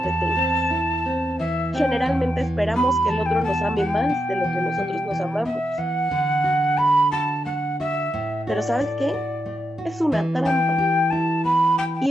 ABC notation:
X:1
M:3/4
L:1/16
Q:1/4=90
K:Dmix
V:1 name="Quena"
a8 e2 g2- | g2 z2 b2 a g a2 g2- | g8 e2 f2- | f4 b2 a2 f2 e2- |
e2 d8 z2 | e2 g4 a2 b2 g g |]
V:2 name="Nylon-string guitar"
E,,2 C2 E2 C2 E,2 C2 | E,,2 E,2 G,2 E,2 B,,2 E,2 | B,,2 E,2 G,2 E,2 B,,2 E,2 | D,2 F2 A2 F2 A,2 F2 |
A,,2 F2 A2 F2 A,2 F2 | E,2 E2 G2 E2 B,2 E2 |]